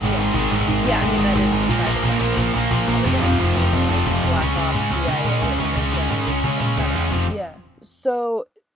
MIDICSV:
0, 0, Header, 1, 5, 480
1, 0, Start_track
1, 0, Key_signature, -4, "minor"
1, 0, Tempo, 338983
1, 489, Time_signature, 4, 2, 24, 8
1, 12032, End_track
2, 0, Start_track
2, 0, Title_t, "Overdriven electric guitar"
2, 0, Program_c, 0, 29
2, 1, Note_on_c, 0, 44, 101
2, 8, Note_on_c, 0, 51, 102
2, 15, Note_on_c, 0, 56, 109
2, 229, Note_off_c, 0, 56, 0
2, 238, Note_off_c, 0, 51, 0
2, 240, Note_off_c, 0, 44, 0
2, 246, Note_on_c, 0, 56, 88
2, 255, Note_on_c, 0, 51, 92
2, 257, Note_on_c, 0, 44, 82
2, 462, Note_off_c, 0, 44, 0
2, 467, Note_off_c, 0, 51, 0
2, 478, Note_off_c, 0, 56, 0
2, 479, Note_on_c, 0, 44, 103
2, 484, Note_on_c, 0, 51, 97
2, 495, Note_on_c, 0, 56, 122
2, 708, Note_off_c, 0, 56, 0
2, 723, Note_off_c, 0, 51, 0
2, 725, Note_on_c, 0, 56, 101
2, 730, Note_off_c, 0, 44, 0
2, 740, Note_on_c, 0, 51, 95
2, 747, Note_on_c, 0, 44, 89
2, 939, Note_off_c, 0, 44, 0
2, 943, Note_off_c, 0, 51, 0
2, 946, Note_off_c, 0, 56, 0
2, 956, Note_on_c, 0, 44, 95
2, 960, Note_on_c, 0, 51, 92
2, 963, Note_on_c, 0, 56, 106
2, 1191, Note_off_c, 0, 56, 0
2, 1195, Note_off_c, 0, 44, 0
2, 1199, Note_off_c, 0, 51, 0
2, 1208, Note_on_c, 0, 56, 96
2, 1212, Note_on_c, 0, 44, 81
2, 1216, Note_on_c, 0, 51, 95
2, 1420, Note_off_c, 0, 44, 0
2, 1427, Note_off_c, 0, 51, 0
2, 1432, Note_off_c, 0, 56, 0
2, 1437, Note_on_c, 0, 44, 104
2, 1444, Note_on_c, 0, 51, 117
2, 1449, Note_on_c, 0, 56, 113
2, 1659, Note_off_c, 0, 56, 0
2, 1664, Note_off_c, 0, 51, 0
2, 1671, Note_off_c, 0, 44, 0
2, 1676, Note_on_c, 0, 56, 94
2, 1681, Note_on_c, 0, 51, 91
2, 1688, Note_on_c, 0, 44, 69
2, 1888, Note_off_c, 0, 44, 0
2, 1891, Note_off_c, 0, 51, 0
2, 1896, Note_off_c, 0, 56, 0
2, 1905, Note_on_c, 0, 44, 104
2, 1908, Note_on_c, 0, 51, 109
2, 1913, Note_on_c, 0, 56, 110
2, 2131, Note_off_c, 0, 56, 0
2, 2137, Note_off_c, 0, 51, 0
2, 2138, Note_off_c, 0, 44, 0
2, 2148, Note_on_c, 0, 56, 98
2, 2154, Note_on_c, 0, 51, 84
2, 2155, Note_on_c, 0, 44, 80
2, 2381, Note_off_c, 0, 56, 0
2, 2384, Note_off_c, 0, 44, 0
2, 2384, Note_off_c, 0, 51, 0
2, 2393, Note_on_c, 0, 46, 97
2, 2396, Note_on_c, 0, 53, 110
2, 2400, Note_on_c, 0, 58, 109
2, 2623, Note_off_c, 0, 58, 0
2, 2635, Note_off_c, 0, 46, 0
2, 2637, Note_off_c, 0, 53, 0
2, 2640, Note_on_c, 0, 58, 94
2, 2643, Note_on_c, 0, 53, 93
2, 2652, Note_on_c, 0, 46, 83
2, 2857, Note_off_c, 0, 46, 0
2, 2870, Note_off_c, 0, 58, 0
2, 2874, Note_on_c, 0, 46, 103
2, 2882, Note_off_c, 0, 53, 0
2, 2887, Note_on_c, 0, 53, 85
2, 2887, Note_on_c, 0, 58, 94
2, 3093, Note_off_c, 0, 58, 0
2, 3110, Note_off_c, 0, 46, 0
2, 3110, Note_on_c, 0, 58, 111
2, 3114, Note_off_c, 0, 53, 0
2, 3120, Note_on_c, 0, 53, 98
2, 3127, Note_on_c, 0, 46, 80
2, 3327, Note_off_c, 0, 46, 0
2, 3344, Note_on_c, 0, 46, 96
2, 3346, Note_off_c, 0, 58, 0
2, 3350, Note_off_c, 0, 53, 0
2, 3355, Note_on_c, 0, 53, 112
2, 3363, Note_on_c, 0, 58, 106
2, 3571, Note_off_c, 0, 58, 0
2, 3580, Note_off_c, 0, 46, 0
2, 3588, Note_on_c, 0, 58, 96
2, 3590, Note_off_c, 0, 53, 0
2, 3596, Note_on_c, 0, 53, 83
2, 3597, Note_on_c, 0, 46, 74
2, 3816, Note_off_c, 0, 46, 0
2, 3827, Note_off_c, 0, 58, 0
2, 3832, Note_off_c, 0, 53, 0
2, 3833, Note_on_c, 0, 46, 93
2, 3838, Note_on_c, 0, 53, 106
2, 3844, Note_on_c, 0, 58, 98
2, 4061, Note_off_c, 0, 58, 0
2, 4072, Note_off_c, 0, 46, 0
2, 4078, Note_on_c, 0, 58, 94
2, 4081, Note_off_c, 0, 53, 0
2, 4086, Note_on_c, 0, 53, 79
2, 4089, Note_on_c, 0, 46, 74
2, 4304, Note_off_c, 0, 58, 0
2, 4309, Note_off_c, 0, 46, 0
2, 4326, Note_on_c, 0, 41, 97
2, 4328, Note_on_c, 0, 48, 119
2, 4331, Note_off_c, 0, 53, 0
2, 4336, Note_on_c, 0, 53, 105
2, 4550, Note_off_c, 0, 53, 0
2, 4558, Note_off_c, 0, 41, 0
2, 4558, Note_off_c, 0, 48, 0
2, 4567, Note_on_c, 0, 53, 100
2, 4575, Note_on_c, 0, 41, 92
2, 4575, Note_on_c, 0, 48, 88
2, 4780, Note_off_c, 0, 41, 0
2, 4796, Note_off_c, 0, 48, 0
2, 4797, Note_off_c, 0, 53, 0
2, 4797, Note_on_c, 0, 41, 99
2, 4813, Note_on_c, 0, 48, 100
2, 4814, Note_on_c, 0, 53, 103
2, 5035, Note_off_c, 0, 48, 0
2, 5035, Note_off_c, 0, 53, 0
2, 5043, Note_off_c, 0, 41, 0
2, 5052, Note_on_c, 0, 48, 98
2, 5052, Note_on_c, 0, 53, 105
2, 5060, Note_on_c, 0, 41, 88
2, 5259, Note_off_c, 0, 41, 0
2, 5271, Note_off_c, 0, 48, 0
2, 5274, Note_off_c, 0, 53, 0
2, 5276, Note_on_c, 0, 41, 98
2, 5288, Note_on_c, 0, 48, 102
2, 5291, Note_on_c, 0, 53, 115
2, 5518, Note_off_c, 0, 53, 0
2, 5526, Note_off_c, 0, 48, 0
2, 5528, Note_off_c, 0, 41, 0
2, 5535, Note_on_c, 0, 53, 101
2, 5543, Note_on_c, 0, 48, 79
2, 5545, Note_on_c, 0, 41, 79
2, 5752, Note_off_c, 0, 41, 0
2, 5762, Note_off_c, 0, 48, 0
2, 5763, Note_off_c, 0, 53, 0
2, 5769, Note_on_c, 0, 41, 112
2, 5779, Note_on_c, 0, 48, 107
2, 5780, Note_on_c, 0, 53, 101
2, 6000, Note_off_c, 0, 53, 0
2, 6002, Note_off_c, 0, 48, 0
2, 6006, Note_off_c, 0, 41, 0
2, 6017, Note_on_c, 0, 53, 90
2, 6019, Note_on_c, 0, 48, 96
2, 6023, Note_on_c, 0, 41, 78
2, 6232, Note_off_c, 0, 53, 0
2, 6234, Note_off_c, 0, 48, 0
2, 6235, Note_off_c, 0, 41, 0
2, 6253, Note_on_c, 0, 49, 97
2, 6255, Note_on_c, 0, 56, 95
2, 6257, Note_on_c, 0, 61, 96
2, 6491, Note_off_c, 0, 61, 0
2, 6497, Note_on_c, 0, 61, 100
2, 6499, Note_off_c, 0, 56, 0
2, 6503, Note_off_c, 0, 49, 0
2, 6504, Note_on_c, 0, 56, 89
2, 6508, Note_on_c, 0, 49, 77
2, 6719, Note_off_c, 0, 49, 0
2, 6725, Note_on_c, 0, 49, 79
2, 6727, Note_off_c, 0, 56, 0
2, 6732, Note_on_c, 0, 56, 79
2, 6733, Note_off_c, 0, 61, 0
2, 6738, Note_on_c, 0, 61, 89
2, 6955, Note_off_c, 0, 61, 0
2, 6961, Note_on_c, 0, 61, 97
2, 6967, Note_off_c, 0, 56, 0
2, 6972, Note_off_c, 0, 49, 0
2, 6973, Note_on_c, 0, 56, 97
2, 6977, Note_on_c, 0, 49, 77
2, 7193, Note_off_c, 0, 49, 0
2, 7206, Note_off_c, 0, 61, 0
2, 7207, Note_off_c, 0, 56, 0
2, 7210, Note_on_c, 0, 49, 89
2, 7212, Note_on_c, 0, 56, 88
2, 7223, Note_on_c, 0, 61, 100
2, 7433, Note_off_c, 0, 61, 0
2, 7441, Note_off_c, 0, 49, 0
2, 7450, Note_on_c, 0, 61, 81
2, 7452, Note_off_c, 0, 56, 0
2, 7458, Note_on_c, 0, 49, 66
2, 7458, Note_on_c, 0, 56, 73
2, 7668, Note_off_c, 0, 49, 0
2, 7678, Note_off_c, 0, 61, 0
2, 7685, Note_on_c, 0, 49, 95
2, 7686, Note_off_c, 0, 56, 0
2, 7691, Note_on_c, 0, 56, 100
2, 7695, Note_on_c, 0, 61, 103
2, 7919, Note_off_c, 0, 61, 0
2, 7928, Note_off_c, 0, 49, 0
2, 7932, Note_off_c, 0, 56, 0
2, 7936, Note_on_c, 0, 61, 95
2, 7937, Note_on_c, 0, 56, 78
2, 7945, Note_on_c, 0, 49, 72
2, 8142, Note_off_c, 0, 49, 0
2, 8152, Note_off_c, 0, 56, 0
2, 8153, Note_off_c, 0, 61, 0
2, 8159, Note_on_c, 0, 49, 87
2, 8169, Note_on_c, 0, 56, 96
2, 8170, Note_on_c, 0, 61, 95
2, 8391, Note_off_c, 0, 61, 0
2, 8397, Note_off_c, 0, 56, 0
2, 8401, Note_off_c, 0, 49, 0
2, 8408, Note_on_c, 0, 61, 91
2, 8414, Note_on_c, 0, 56, 76
2, 8418, Note_on_c, 0, 49, 76
2, 8626, Note_off_c, 0, 49, 0
2, 8635, Note_off_c, 0, 56, 0
2, 8638, Note_off_c, 0, 61, 0
2, 8643, Note_on_c, 0, 49, 84
2, 8652, Note_on_c, 0, 56, 88
2, 8655, Note_on_c, 0, 61, 83
2, 8871, Note_off_c, 0, 61, 0
2, 8876, Note_off_c, 0, 56, 0
2, 8885, Note_off_c, 0, 49, 0
2, 8888, Note_on_c, 0, 61, 94
2, 8893, Note_on_c, 0, 56, 92
2, 8902, Note_on_c, 0, 49, 71
2, 9098, Note_off_c, 0, 49, 0
2, 9102, Note_off_c, 0, 56, 0
2, 9112, Note_off_c, 0, 61, 0
2, 9115, Note_on_c, 0, 49, 82
2, 9119, Note_on_c, 0, 56, 89
2, 9129, Note_on_c, 0, 61, 102
2, 9339, Note_off_c, 0, 61, 0
2, 9347, Note_off_c, 0, 56, 0
2, 9348, Note_off_c, 0, 49, 0
2, 9356, Note_on_c, 0, 61, 73
2, 9364, Note_on_c, 0, 56, 79
2, 9365, Note_on_c, 0, 49, 61
2, 9578, Note_off_c, 0, 49, 0
2, 9583, Note_off_c, 0, 56, 0
2, 9588, Note_off_c, 0, 61, 0
2, 9595, Note_on_c, 0, 49, 91
2, 9600, Note_on_c, 0, 56, 98
2, 9605, Note_on_c, 0, 61, 84
2, 9815, Note_off_c, 0, 61, 0
2, 9826, Note_off_c, 0, 56, 0
2, 9829, Note_off_c, 0, 49, 0
2, 9832, Note_on_c, 0, 61, 86
2, 9843, Note_on_c, 0, 56, 69
2, 9846, Note_on_c, 0, 49, 65
2, 10056, Note_on_c, 0, 41, 90
2, 10060, Note_off_c, 0, 49, 0
2, 10064, Note_off_c, 0, 61, 0
2, 10065, Note_on_c, 0, 48, 87
2, 10066, Note_off_c, 0, 56, 0
2, 10072, Note_on_c, 0, 53, 96
2, 10263, Note_off_c, 0, 41, 0
2, 10267, Note_off_c, 0, 48, 0
2, 10271, Note_off_c, 0, 53, 0
2, 12032, End_track
3, 0, Start_track
3, 0, Title_t, "Overdriven electric guitar"
3, 0, Program_c, 1, 29
3, 0, Note_on_c, 1, 44, 86
3, 0, Note_on_c, 1, 51, 105
3, 0, Note_on_c, 1, 56, 108
3, 436, Note_off_c, 1, 44, 0
3, 472, Note_off_c, 1, 51, 0
3, 496, Note_off_c, 1, 56, 0
3, 12032, End_track
4, 0, Start_track
4, 0, Title_t, "Picked electric bass"
4, 0, Program_c, 2, 34
4, 19, Note_on_c, 2, 32, 99
4, 176, Note_off_c, 2, 32, 0
4, 234, Note_on_c, 2, 32, 81
4, 399, Note_off_c, 2, 32, 0
4, 487, Note_on_c, 2, 32, 106
4, 647, Note_off_c, 2, 32, 0
4, 730, Note_on_c, 2, 32, 94
4, 889, Note_off_c, 2, 32, 0
4, 964, Note_on_c, 2, 32, 90
4, 1125, Note_off_c, 2, 32, 0
4, 1209, Note_on_c, 2, 32, 93
4, 1368, Note_off_c, 2, 32, 0
4, 1442, Note_on_c, 2, 32, 99
4, 1603, Note_off_c, 2, 32, 0
4, 1681, Note_on_c, 2, 32, 93
4, 1842, Note_off_c, 2, 32, 0
4, 1921, Note_on_c, 2, 32, 102
4, 2081, Note_off_c, 2, 32, 0
4, 2159, Note_on_c, 2, 32, 86
4, 2320, Note_off_c, 2, 32, 0
4, 2401, Note_on_c, 2, 34, 102
4, 2561, Note_off_c, 2, 34, 0
4, 2644, Note_on_c, 2, 34, 87
4, 2803, Note_off_c, 2, 34, 0
4, 2881, Note_on_c, 2, 34, 94
4, 3041, Note_off_c, 2, 34, 0
4, 3123, Note_on_c, 2, 34, 95
4, 3282, Note_off_c, 2, 34, 0
4, 3361, Note_on_c, 2, 34, 100
4, 3521, Note_off_c, 2, 34, 0
4, 3608, Note_on_c, 2, 34, 100
4, 3765, Note_off_c, 2, 34, 0
4, 3835, Note_on_c, 2, 34, 97
4, 3996, Note_off_c, 2, 34, 0
4, 4078, Note_on_c, 2, 34, 92
4, 4238, Note_off_c, 2, 34, 0
4, 4326, Note_on_c, 2, 29, 92
4, 4483, Note_off_c, 2, 29, 0
4, 4562, Note_on_c, 2, 29, 97
4, 4721, Note_off_c, 2, 29, 0
4, 4798, Note_on_c, 2, 29, 99
4, 4958, Note_off_c, 2, 29, 0
4, 5055, Note_on_c, 2, 29, 91
4, 5209, Note_off_c, 2, 29, 0
4, 5282, Note_on_c, 2, 29, 100
4, 5441, Note_off_c, 2, 29, 0
4, 5506, Note_on_c, 2, 29, 95
4, 5669, Note_off_c, 2, 29, 0
4, 5758, Note_on_c, 2, 29, 98
4, 5918, Note_off_c, 2, 29, 0
4, 5991, Note_on_c, 2, 29, 87
4, 6153, Note_off_c, 2, 29, 0
4, 6240, Note_on_c, 2, 37, 93
4, 6453, Note_off_c, 2, 37, 0
4, 6473, Note_on_c, 2, 37, 86
4, 6689, Note_off_c, 2, 37, 0
4, 6717, Note_on_c, 2, 44, 84
4, 6931, Note_off_c, 2, 44, 0
4, 6941, Note_on_c, 2, 37, 80
4, 7163, Note_off_c, 2, 37, 0
4, 7199, Note_on_c, 2, 49, 93
4, 7413, Note_off_c, 2, 49, 0
4, 7432, Note_on_c, 2, 46, 87
4, 7649, Note_off_c, 2, 46, 0
4, 7684, Note_on_c, 2, 37, 88
4, 7896, Note_off_c, 2, 37, 0
4, 7917, Note_on_c, 2, 37, 78
4, 8132, Note_off_c, 2, 37, 0
4, 8159, Note_on_c, 2, 37, 95
4, 8374, Note_off_c, 2, 37, 0
4, 8401, Note_on_c, 2, 37, 82
4, 8615, Note_off_c, 2, 37, 0
4, 8640, Note_on_c, 2, 44, 90
4, 8855, Note_off_c, 2, 44, 0
4, 8878, Note_on_c, 2, 37, 79
4, 9094, Note_off_c, 2, 37, 0
4, 9118, Note_on_c, 2, 49, 89
4, 9334, Note_off_c, 2, 49, 0
4, 9352, Note_on_c, 2, 46, 87
4, 9571, Note_off_c, 2, 46, 0
4, 9594, Note_on_c, 2, 37, 81
4, 9813, Note_off_c, 2, 37, 0
4, 9836, Note_on_c, 2, 40, 71
4, 10054, Note_off_c, 2, 40, 0
4, 10080, Note_on_c, 2, 29, 88
4, 10306, Note_off_c, 2, 29, 0
4, 12032, End_track
5, 0, Start_track
5, 0, Title_t, "Cajon"
5, 11, Note_on_c, 9, 36, 120
5, 153, Note_off_c, 9, 36, 0
5, 253, Note_on_c, 9, 38, 115
5, 395, Note_off_c, 9, 38, 0
5, 485, Note_on_c, 9, 36, 112
5, 627, Note_off_c, 9, 36, 0
5, 723, Note_on_c, 9, 38, 127
5, 843, Note_on_c, 9, 36, 101
5, 864, Note_off_c, 9, 38, 0
5, 964, Note_off_c, 9, 36, 0
5, 964, Note_on_c, 9, 36, 91
5, 1106, Note_off_c, 9, 36, 0
5, 1203, Note_on_c, 9, 38, 113
5, 1345, Note_off_c, 9, 38, 0
5, 1441, Note_on_c, 9, 36, 121
5, 1583, Note_off_c, 9, 36, 0
5, 1686, Note_on_c, 9, 38, 118
5, 1828, Note_off_c, 9, 38, 0
5, 1920, Note_on_c, 9, 36, 126
5, 2061, Note_off_c, 9, 36, 0
5, 2165, Note_on_c, 9, 38, 111
5, 2307, Note_off_c, 9, 38, 0
5, 2398, Note_on_c, 9, 36, 110
5, 2539, Note_off_c, 9, 36, 0
5, 2642, Note_on_c, 9, 38, 120
5, 2759, Note_on_c, 9, 36, 90
5, 2783, Note_off_c, 9, 38, 0
5, 2881, Note_off_c, 9, 36, 0
5, 2881, Note_on_c, 9, 36, 94
5, 3022, Note_off_c, 9, 36, 0
5, 3123, Note_on_c, 9, 38, 112
5, 3264, Note_off_c, 9, 38, 0
5, 3358, Note_on_c, 9, 36, 119
5, 3500, Note_off_c, 9, 36, 0
5, 3593, Note_on_c, 9, 38, 112
5, 3734, Note_off_c, 9, 38, 0
5, 3837, Note_on_c, 9, 36, 122
5, 3979, Note_off_c, 9, 36, 0
5, 4076, Note_on_c, 9, 38, 113
5, 4217, Note_off_c, 9, 38, 0
5, 4318, Note_on_c, 9, 36, 121
5, 4460, Note_off_c, 9, 36, 0
5, 4555, Note_on_c, 9, 38, 119
5, 4679, Note_on_c, 9, 36, 104
5, 4697, Note_off_c, 9, 38, 0
5, 4797, Note_off_c, 9, 36, 0
5, 4797, Note_on_c, 9, 36, 96
5, 4939, Note_off_c, 9, 36, 0
5, 5031, Note_on_c, 9, 38, 117
5, 5173, Note_off_c, 9, 38, 0
5, 5279, Note_on_c, 9, 36, 120
5, 5421, Note_off_c, 9, 36, 0
5, 5516, Note_on_c, 9, 38, 119
5, 5658, Note_off_c, 9, 38, 0
5, 5745, Note_on_c, 9, 38, 75
5, 5758, Note_on_c, 9, 36, 120
5, 5886, Note_off_c, 9, 38, 0
5, 5899, Note_off_c, 9, 36, 0
5, 5994, Note_on_c, 9, 38, 85
5, 6136, Note_off_c, 9, 38, 0
5, 6240, Note_on_c, 9, 36, 93
5, 6381, Note_off_c, 9, 36, 0
5, 6473, Note_on_c, 9, 38, 112
5, 6615, Note_off_c, 9, 38, 0
5, 6718, Note_on_c, 9, 36, 95
5, 6860, Note_off_c, 9, 36, 0
5, 6949, Note_on_c, 9, 38, 109
5, 7090, Note_off_c, 9, 38, 0
5, 7196, Note_on_c, 9, 36, 106
5, 7338, Note_off_c, 9, 36, 0
5, 7430, Note_on_c, 9, 38, 111
5, 7572, Note_off_c, 9, 38, 0
5, 7677, Note_on_c, 9, 36, 115
5, 7819, Note_off_c, 9, 36, 0
5, 7908, Note_on_c, 9, 38, 110
5, 8050, Note_off_c, 9, 38, 0
5, 8154, Note_on_c, 9, 36, 103
5, 8295, Note_off_c, 9, 36, 0
5, 8383, Note_on_c, 9, 38, 109
5, 8524, Note_off_c, 9, 38, 0
5, 8635, Note_on_c, 9, 36, 95
5, 8776, Note_off_c, 9, 36, 0
5, 8872, Note_on_c, 9, 38, 102
5, 9013, Note_off_c, 9, 38, 0
5, 9108, Note_on_c, 9, 38, 53
5, 9115, Note_on_c, 9, 36, 109
5, 9250, Note_off_c, 9, 38, 0
5, 9257, Note_off_c, 9, 36, 0
5, 9347, Note_on_c, 9, 38, 59
5, 9489, Note_off_c, 9, 38, 0
5, 9593, Note_on_c, 9, 38, 85
5, 9596, Note_on_c, 9, 36, 97
5, 9734, Note_off_c, 9, 38, 0
5, 9737, Note_off_c, 9, 36, 0
5, 9843, Note_on_c, 9, 38, 74
5, 9985, Note_off_c, 9, 38, 0
5, 10079, Note_on_c, 9, 36, 90
5, 10220, Note_off_c, 9, 36, 0
5, 12032, End_track
0, 0, End_of_file